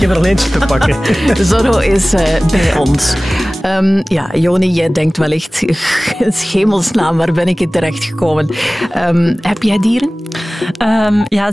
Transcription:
Already playing: analog synth pad B3
0.01 detuned saw bass A1, analog synth pad C#4 E4 G#4, kick, shaker
0.15 finger snap, shaker
0.24 open hi-hat
0.38 detuned saw bass A1, synth stab A3 C#4 G#4 B4, closed hi-hat, shaker
0.46 snare, shaker
0.60 synth stab A3 C#4 G#4 C#5, closed hi-hat, shaker
0.69 detuned saw bass A1, open hi-hat
0.82 detuned saw bass A2, kick, closed hi-hat, shaker
0.91 synth stab A3 C#4 G#4 B4, shaker
1.05 closed hi-hat, shaker
1.14 detuned saw bass C#2, synth stab A3 C#4 G#4 B4, finger snap, open hi-hat
1.28 synth stab A3 C#4 G#4 B4, closed hi-hat, high bongo, shaker
1.36 snare, shaker
1.51 synth stab A3 C#4 G#4 B4, kick, closed hi-hat, shaker
1.59 open hi-hat, high bongo
1.73 closed hi-hat, shaker
1.81 detuned saw bass E1, analog synth pad D#4 F#4, shaker
1.96 finger snap, closed hi-hat, shaker
2.04 open hi-hat, high bongo
2.18 detuned saw bass E1, synth stab E3 G#3 D#4 F#4, closed hi-hat, shaker
2.27 snare, shaker
2.41 synth stab E3 G#3 D#4 G#4, closed hi-hat, shaker
2.49 detuned saw bass E1, open hi-hat
2.63 detuned saw bass E2, kick, closed hi-hat, shaker
2.72 synth stab E3 G#3 D#4 F#4, shaker
2.86 detuned saw bass B1, open hi-hat, shaker
2.94 synth stab E3 G#3 D#4 F#4, finger snap, kick, open hi-hat
3.07 synth stab E3 G#3 D#4 F#4, closed hi-hat, shaker
3.17 snare, shaker
3.31 synth stab E3 G#3 D#4 F#4, kick, closed hi-hat, shaker
3.39 open hi-hat, high bongo
3.54 closed hi-hat, shaker
3.62 analog synth pad A2 C#4 E4 G#4 B4, synth bell G#5
3.99 synth bell A5
4.30 synth bell A5
4.52 synth bell A5
4.89 synth bell B5, high bongo
5.20 high bongo
5.43 analog synth pad E3 D#4 F#4 B4
5.57 synth bell C#6
5.65 high bongo
6.10 synth bell F#5
7.01 high bongo
7.23 analog synth pad A2 C#4 E4, synth bell B5
7.60 synth bell C#6
7.91 synth bell C#6
8.13 synth bell C#6
8.50 synth bell E6, high bongo
8.81 high bongo
9.04 analog synth pad E3 D#4 F#4 G#4
9.17 synth bell E6
9.26 high bongo
9.71 synth bell B5
10.61 high bongo
10.84 analog synth pad A2 C#4 E4, synth bell G#5
11.21 synth bell A5

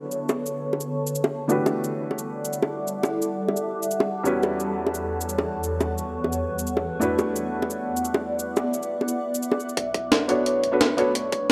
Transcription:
Already playing: ambient pad D3 B3 A4 C#5, felt piano C#4 D4 F#4 A4 B4
0.12 cabasa
0.29 high bongo, cabasa
0.46 cabasa
0.73 high bongo
0.81 cabasa
1.07 cabasa
1.15 cabasa
1.24 high bongo
1.48 felt piano E3 A3 D4 F#4 G4 B4, ambient pad G3 E4 A4 D5 F#5, cabasa
1.66 high bongo, cabasa
1.84 cabasa
2.11 high bongo
2.19 cabasa
2.45 cabasa
2.53 cabasa
2.62 high bongo
2.88 cabasa
3.03 high bongo, cabasa
3.22 cabasa
3.48 high bongo
3.57 cabasa
3.83 cabasa
3.91 cabasa
4.00 high bongo
4.23 felt piano E2 G3 C#4 E4 F#4 B4, ambient pad E2 B3 C#5, cabasa
4.43 high bongo, cabasa
4.60 cabasa
4.87 high bongo
4.95 cabasa
5.21 cabasa
5.29 cabasa
5.38 high bongo
5.64 cabasa
5.81 high bongo, cabasa
5.98 cabasa
6.24 high bongo
6.33 cabasa
6.59 cabasa
6.67 cabasa
6.77 high bongo
7.00 felt piano A3 D4 E4 F#4 B4, ambient pad B3 E4 D5, cabasa
7.19 high bongo, cabasa
7.36 cabasa
7.62 high bongo
7.70 cabasa
7.97 cabasa
8.05 cabasa
8.14 high bongo
8.39 cabasa
8.56 high bongo, cabasa
8.74 cabasa
8.83 cabasa
9.01 high bongo
9.08 cabasa
9.35 cabasa
9.43 cabasa
9.52 high bongo
9.60 cabasa
9.69 cabasa
9.77 sub bass B1, ambient pad A3 B3 D4 B4, flugelhorn E5, kick, closed hi-hat
9.94 kick, closed hi-hat
10.12 snare, closed hi-hat
10.28 felt piano B3 D4 F#4 A4 C#5, flugelhorn D5, closed hi-hat
10.46 flugelhorn C#5, closed hi-hat
10.64 closed hi-hat
10.72 felt piano B3 D4 F#4 A4 B4
10.81 flugelhorn B4, snare, closed hi-hat
10.97 felt piano B3 D4 F#4 A4 C#5, closed hi-hat
11.15 flugelhorn C#5, closed hi-hat
11.32 kick, closed hi-hat
11.41 sub bass B1

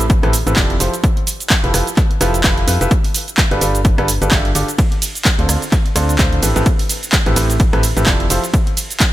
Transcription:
Already playing: fm bass A1
0.00 cabasa
0.10 kick, closed hi-hat, cabasa
0.23 fm bass A1, grand piano A2 C4 E4 G4 A4 B4, cross-stick, closed hi-hat
0.33 open hi-hat, cabasa
0.47 fm bass A1, grand piano A2 C4 E4 G4 A4 B4, closed hi-hat, cabasa
0.56 grand piano F3 C4 E4 G4 A4 D5, kick, clap, closed hi-hat, cabasa
0.70 closed hi-hat
0.80 fm bass F1, grand piano F3 E4 F4 G4 A4 C5, open hi-hat, cabasa
0.94 closed hi-hat, cabasa
1.04 kick, closed hi-hat, cabasa
1.17 closed hi-hat
1.27 open hi-hat, cabasa
1.40 closed hi-hat, cabasa
1.50 kick, clap, closed hi-hat, cabasa
1.64 fm bass F1, grand piano F3 E4 F4 G4 A4 B4, closed hi-hat
1.74 fm bass F1, grand piano F3 E4 F4 G4 A4 B4, cross-stick, open hi-hat, cabasa
1.87 closed hi-hat, cabasa
1.97 kick, clap, closed hi-hat, cabasa
2.11 closed hi-hat
2.21 fm bass F1, grand piano F3 E4 F4 G4 A4 B4, cross-stick, open hi-hat, cabasa
2.34 closed hi-hat, cabasa
2.44 fm bass F1, grand piano F3 E4 F4 G4 A4 B4, kick, clap, closed hi-hat, cabasa
2.58 closed hi-hat
2.68 fm bass F2, grand piano E4 F4 G4 A4 B4, open hi-hat, cabasa
2.81 fm bass F1, grand piano E4 F4 G4 A4 B4, closed hi-hat, cabasa
2.91 kick, closed hi-hat, cabasa
3.04 open hi-hat
3.14 open hi-hat, cabasa
3.28 closed hi-hat, cabasa
3.37 kick, clap, closed hi-hat, cabasa
3.51 fm bass G1, grand piano G3 D4 F4 G4 A4 B4, closed hi-hat
3.61 fm bass G1, grand piano G3 D4 F4 G4 A4 B4, open hi-hat, cabasa
3.75 closed hi-hat, cabasa
3.85 kick, closed hi-hat, cabasa
3.98 fm bass G1, grand piano G3 D4 F4 G4 A4 B4, cross-stick, closed hi-hat
4.08 open hi-hat, cabasa
4.22 fm bass G1, grand piano G3 D4 F4 G4 A4 B4, closed hi-hat, cabasa
4.31 fm bass G1, grand piano G3 D4 F4 G4 A4 E5, kick, clap, closed hi-hat, cabasa
4.45 closed hi-hat
4.55 fm bass G1, grand piano D3 D4 F4 G4 A4 D5, open hi-hat, cabasa
4.68 closed hi-hat, cabasa
4.78 kick, closed hi-hat, ride, cabasa
4.92 closed hi-hat
5.02 open hi-hat, ride, cabasa
5.15 closed hi-hat, cabasa
5.25 kick, clap, closed hi-hat, ride, cabasa
5.39 fm bass D2, grand piano D3 C4 D4 F4 A4 C5, closed hi-hat
5.49 fm bass D2, grand piano D3 C4 D4 F4 A4 C5, cross-stick, open hi-hat, ride, cabasa
5.62 closed hi-hat, cabasa
5.72 kick, clap, closed hi-hat, ride, cabasa
5.86 closed hi-hat
5.96 fm bass D2, grand piano D3 C4 D4 F4 A4 C5, cross-stick, open hi-hat, ride, cabasa
6.09 closed hi-hat, cabasa
6.19 fm bass D2, grand piano A2 C4 D4 F4 A4 C5, kick, clap, closed hi-hat, ride, cabasa
6.33 closed hi-hat
6.43 fm bass A1, grand piano A2 C4 E4 G4 A4 B4, open hi-hat, ride, cabasa
6.56 fm bass A1, grand piano A2 C4 E4 G4 A4 B4, closed hi-hat, cabasa
6.66 kick, closed hi-hat, ride, cabasa
6.79 open hi-hat
6.89 open hi-hat, ride, cabasa
7.03 closed hi-hat, cabasa
7.12 kick, clap, closed hi-hat, ride, cabasa
7.26 fm bass A1, grand piano A2 C4 E4 G4 A4 B4, closed hi-hat
7.36 fm bass A1, grand piano A2 C4 E4 G4 A4 B4, open hi-hat, ride, cabasa
7.50 closed hi-hat, cabasa
7.60 kick, closed hi-hat, ride, cabasa
7.73 fm bass A1, grand piano A2 C4 E4 G4 A4 B4, cross-stick, closed hi-hat
7.83 open hi-hat, ride, cabasa
7.97 fm bass A1, grand piano A2 C4 E4 G4 A4 B4, closed hi-hat, cabasa
8.06 grand piano F3 C4 E4 G4 A4 D5, kick, clap, closed hi-hat, ride, cabasa
8.20 closed hi-hat
8.30 fm bass F1, grand piano F3 E4 F4 G4 A4 C5, open hi-hat, ride, cabasa
8.44 closed hi-hat, cabasa
8.54 kick, closed hi-hat, ride, cabasa
8.67 closed hi-hat
8.77 open hi-hat, ride, cabasa
8.90 closed hi-hat, cabasa
9.00 kick, clap, closed hi-hat, ride, cabasa

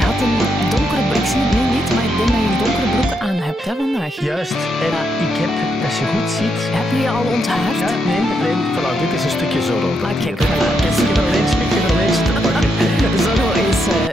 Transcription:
0.00 picked electric bass G1, distorted electric guitar G2 D3 G3, kick, open hi-hat
0.04 overdriven electric guitar G5
0.20 distorted electric guitar G2 D3 G3, overdriven electric guitar A5
0.38 picked electric bass G1, distorted electric guitar G2 D3 G3, overdriven electric guitar G5, snare, open hi-hat
0.57 distorted electric guitar G2 D3 G3, overdriven electric guitar G5
0.77 picked electric bass D2, distorted electric guitar G2 D3 G3, overdriven electric guitar A5, kick, open hi-hat
0.95 distorted electric guitar G2 D3 G3, overdriven electric guitar G5
1.14 picked electric bass B1, distorted electric guitar G2 D3 G3, overdriven electric guitar G5, snare, open hi-hat
1.33 picked electric bass G1, distorted electric guitar G2 D3 G3
1.52 picked electric bass F1, distorted electric guitar F2 C3 F3, kick, open hi-hat
1.70 distorted electric guitar F2 C3 F3
1.89 picked electric bass F1, distorted electric guitar F2 C3 F3, snare, open hi-hat
2.08 picked electric bass F1, distorted electric guitar F2 C3 F3, overdriven electric guitar C6
2.27 picked electric bass F1, distorted electric guitar F2 C3 F3, overdriven electric guitar A5, kick, open hi-hat
2.45 picked electric bass D2, distorted electric guitar F2 C3 F3
2.49 overdriven electric guitar G5
2.65 picked electric bass F1, distorted electric guitar F2 C3 F3, overdriven electric guitar F5, snare, open hi-hat
2.84 picked electric bass F1, distorted electric guitar F2 C3 F3, overdriven electric guitar G5
3.03 overdriven electric guitar F5, kick, crash
3.23 overdriven electric guitar C5
3.39 overdriven electric guitar A4
3.59 overdriven electric guitar C5
3.80 overdriven electric guitar A4
3.97 overdriven electric guitar G4
4.18 overdriven electric guitar F4
4.37 overdriven electric guitar F#4
4.51 distorted electric guitar D2 A2 D3, overdriven electric guitar D4
4.55 overdriven electric guitar D5
4.92 overdriven electric guitar E4 E5
5.30 overdriven electric guitar D4 D5
5.48 overdriven electric guitar F#4 F#5
5.81 distorted electric guitar A2 E3 A3, overdriven electric guitar F#4 F#5
6.04 overdriven electric guitar E4 E5
6.39 overdriven electric guitar C#4 C#5
6.58 overdriven electric guitar C#4 C#5
7.29 distorted electric guitar D2 A2 D3
7.50 overdriven electric guitar F#4 F#5
7.69 overdriven electric guitar E4 E5
7.88 overdriven electric guitar F#4 F#5
8.07 overdriven electric guitar G4 G5
8.24 overdriven electric guitar A4 A5
8.42 overdriven electric guitar F#4 F#5
8.77 distorted electric guitar F2 C3 F3, overdriven electric guitar F4 F5
8.97 overdriven electric guitar F4 F5
9.16 overdriven electric guitar E4 E5
9.33 overdriven electric guitar D4 D5
9.51 overdriven electric guitar C4 C5
10.40 picked electric bass D1, distorted electric guitar D2 A2 D3, overdriven electric guitar D4, kick, crash
10.46 overdriven electric guitar D5
10.61 picked electric bass D1, snare
10.79 picked electric bass D1, overdriven electric guitar E4 E5, kick, crash
10.98 overdriven electric guitar D4 D5, snare
11.15 picked electric bass D1, kick, crash
11.33 picked electric bass D2, overdriven electric guitar F#4 F#5, snare
11.52 picked electric bass D1, kick, crash
11.68 picked electric bass A1, distorted electric guitar A2 E3 A3, overdriven electric guitar F#4, snare
11.72 overdriven electric guitar F#5
11.89 picked electric bass A1, overdriven electric guitar E4 E5, kick, crash
12.07 picked electric bass A1, snare
12.26 picked electric bass A1, overdriven electric guitar C#4 C#5, kick, crash
12.44 picked electric bass A1, overdriven electric guitar C#4 C#5, snare
12.62 picked electric bass A1, kick, crash
12.81 picked electric bass A1, snare
12.99 picked electric bass A1, distorted electric guitar A2 E3 A3, kick, crash
13.16 picked electric bass D1, distorted electric guitar D2 A2 D3, snare
13.36 picked electric bass D1, overdriven electric guitar F#4 F#5, kick, crash
13.54 picked electric bass D1, overdriven electric guitar E4 E5, snare
13.73 picked electric bass D1, kick, crash
13.91 snare

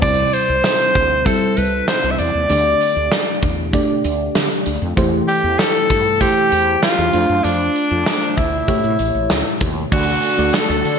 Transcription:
0.02 fretless electric bass C2, fm electric piano C3 G3 C4 E4 C5, alto saxophone D5, kick, splash
0.33 alto saxophone C5, closed hi-hat
0.49 fretless electric bass C2
0.64 snare, closed hi-hat
0.95 fretless electric bass D2, kick, closed hi-hat
1.25 fm electric piano G3 C4 E4 E5, alto saxophone A4, kick, closed hi-hat
1.57 fretless electric bass C2, alto saxophone B4, closed hi-hat
1.88 alto saxophone C5, snare, closed hi-hat
2.04 fretless electric bass C2
2.11 alto saxophone E5
2.18 fretless electric bass E2, alto saxophone D5, closed hi-hat
2.35 fretless electric bass D#2
2.49 fretless electric bass D2, fm electric piano D3 A3 D4 G4 D5, closed hi-hat
2.81 closed hi-hat
2.96 fretless electric bass D2
3.12 snare, closed hi-hat
3.42 fretless electric bass E2, kick, closed hi-hat
3.73 fm electric piano A3 D4 G4 D5, kick, closed hi-hat
4.04 fretless electric bass D2, closed hi-hat
4.35 fretless electric bass D3, snare, closed hi-hat
4.66 fretless electric bass D2, closed hi-hat
4.82 fretless electric bass F2
4.96 fretless electric bass E2, fm electric piano E3 A3 E4 G4 C5, kick, closed hi-hat
5.28 alto saxophone G4, closed hi-hat
5.44 fretless electric bass E2
5.59 alto saxophone A4, snare, closed hi-hat
5.90 fretless electric bass G2, kick, closed hi-hat
6.20 fm electric piano A3 E4 G4 C5, alto saxophone G4, kick, closed hi-hat
6.52 fretless electric bass E2, closed hi-hat
6.83 alto saxophone F4, snare, closed hi-hat
6.98 fretless electric bass E2
7.13 fretless electric bass F2, fm electric piano A3 D4 F4 C5, closed hi-hat
7.29 fretless electric bass F#2
7.44 fretless electric bass F2, alto saxophone D4, closed hi-hat
7.76 closed hi-hat
7.91 fretless electric bass F2
8.06 snare, closed hi-hat
8.37 fretless electric bass D2, alto saxophone E4, kick, closed hi-hat
8.68 fretless electric bass A1, fm electric piano A2 A3 E4 G4 C#5, kick, closed hi-hat
8.84 fretless electric bass A2
8.99 fretless electric bass A1, closed hi-hat
9.15 fretless electric bass A1
9.30 fretless electric bass C#2, snare, closed hi-hat
9.61 fretless electric bass D#2, kick, closed hi-hat
9.91 fretless electric bass D2, string machine D3 D4 F#4 A4, fm electric piano D3 A3 D4 F#4 D5, alto saxophone F#4, kick, crash
10.23 closed hi-hat
10.38 fretless electric bass D2, fm electric piano A3 D4 F#4 D5
10.54 alto saxophone A4, snare, clap, closed hi-hat
10.69 fretless electric bass D2
10.85 fretless electric bass D3, closed hi-hat

